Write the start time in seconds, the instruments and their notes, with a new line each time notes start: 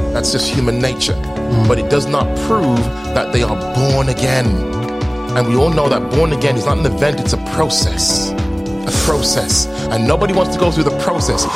Already playing: analog synth bass D2, tine electric piano A3 D4 F#4, string section C#5 F#5 A5
0.00 tine electric piano C#5
0.12 closed hi-hat
0.25 analog synth bass D1, open hi-hat
0.40 analog synth bass D2, finger snap, closed hi-hat
0.53 analog synth bass D2, kick, snare, closed hi-hat
0.68 closed hi-hat
0.80 analog synth bass D1, open hi-hat
0.96 closed hi-hat
1.09 analog synth bass D2, kick, closed hi-hat
1.24 finger snap, closed hi-hat
1.36 analog synth bass D1, tine electric piano A3 D4 F#4 C#5, finger snap, open hi-hat
1.52 closed hi-hat
1.65 analog synth bass D2, kick, snare, closed hi-hat
1.80 closed hi-hat
1.93 analog synth bass D1, open hi-hat
2.08 closed hi-hat
2.20 analog synth bass D2, tine electric piano A3 D4 F#4 C#5, string section E6, kick, closed hi-hat
2.36 closed hi-hat
2.48 analog synth bass D1, open hi-hat
2.64 analog synth bass D2, finger snap, closed hi-hat
2.76 analog synth bass D2, kick, snare, closed hi-hat
2.92 closed hi-hat
3.04 analog synth bass D1, open hi-hat
3.20 closed hi-hat
3.33 analog synth bass D2, kick, closed hi-hat
3.48 finger snap, closed hi-hat
3.61 analog synth bass D1, open hi-hat
3.77 closed hi-hat
3.89 analog synth bass D2, kick, snare, closed hi-hat
4.04 closed hi-hat
4.17 analog synth bass D1, tine electric piano A3 D4 F#4 D5, open hi-hat
4.33 closed hi-hat
4.45 analog synth bass B1, tine electric piano A3 D4 F#4 B4, string section B4 A5 D6, kick, closed hi-hat
4.60 closed hi-hat
4.73 analog synth bass B2, open hi-hat
4.89 analog synth bass B1, finger snap, closed hi-hat
5.01 analog synth bass B1, kick, snare, closed hi-hat
5.16 closed hi-hat
5.29 analog synth bass B2, open hi-hat
5.44 closed hi-hat
5.57 analog synth bass B1, kick, closed hi-hat
5.72 finger snap, closed hi-hat
5.84 analog synth bass B2, tine electric piano A3 D4 F#4 B4, finger snap, open hi-hat
6.01 closed hi-hat
6.13 analog synth bass B1, kick, snare, closed hi-hat
6.29 closed hi-hat
6.41 analog synth bass B2, open hi-hat
6.57 closed hi-hat
6.68 analog synth bass E2, tine electric piano G3 D4 E4 B4, string section E5 G5, kick, closed hi-hat
6.85 closed hi-hat
6.97 analog synth bass E1, open hi-hat
7.12 analog synth bass E2, finger snap, closed hi-hat
7.25 analog synth bass E2, kick, snare, closed hi-hat
7.41 closed hi-hat
7.53 analog synth bass E1, open hi-hat
7.69 closed hi-hat
7.81 analog synth bass E2, kick, closed hi-hat
7.97 finger snap, closed hi-hat
8.09 analog synth bass E1, tine electric piano G3 D4 E4 B4, open hi-hat
8.24 analog synth bass E2, tine electric piano G3 D4 E4 B4, closed hi-hat
8.38 analog synth bass E2, kick, snare, closed hi-hat
8.53 closed hi-hat
8.65 analog synth bass E1, open hi-hat
8.81 closed hi-hat
8.93 analog synth bass D2, tine electric piano A3 D4 F#4 C#5, string section C#5 F#5 A5, kick, closed hi-hat, shaker
9.09 closed hi-hat, shaker
9.22 analog synth bass D1, open hi-hat
9.37 analog synth bass D2, finger snap, closed hi-hat, shaker
9.50 analog synth bass D2, kick, snare, closed hi-hat, shaker
9.65 closed hi-hat, shaker
9.78 analog synth bass D1, open hi-hat
9.93 closed hi-hat, shaker
10.06 analog synth bass D2, kick, closed hi-hat, shaker
10.21 finger snap, closed hi-hat, shaker
10.33 analog synth bass D1, tine electric piano A3 D4 F#4 C#5, finger snap, open hi-hat
10.49 closed hi-hat, shaker
10.62 analog synth bass D2, kick, snare, closed hi-hat, shaker
10.77 closed hi-hat, shaker
10.90 analog synth bass D1, open hi-hat
11.06 closed hi-hat, shaker
11.18 analog synth bass D2, tine electric piano A3 D4 F#4 C#5, kick, closed hi-hat, shaker
11.33 closed hi-hat, shaker